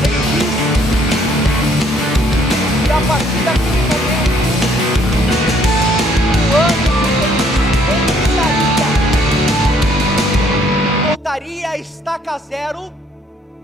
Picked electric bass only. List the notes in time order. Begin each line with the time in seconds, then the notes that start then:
0.05 D2
0.23 D2
0.40 D2
0.59 D3
0.76 B2
0.93 D2
1.12 F#2
1.27 D2
1.46 D2
1.62 D2
1.80 D2
1.98 D3
2.16 B2
2.34 D2
2.52 F#2
2.69 C#2
2.86 B1
3.03 B1
3.22 B1
3.40 B2
3.56 A2
3.74 B1
3.88 D#2
4.08 B1
4.27 B1
4.42 B1
4.58 B1
4.75 B2
4.97 A2
5.13 B1
5.28 D#2
5.46 B1
5.65 A1
5.79 A1
5.98 A1
6.16 A1
6.34 A1
6.50 A1
6.67 E1
6.86 C2
7.02 C2
7.21 C2
7.37 C2
7.56 C2
7.74 C2
7.89 C2
8.07 G1
8.25 D2
8.42 D2
8.60 D2
8.79 D2
8.96 D2
9.13 D2
9.31 D2
9.48 A1
9.66 D2
9.83 G1
10.01 G1
10.18 G1
10.35 B1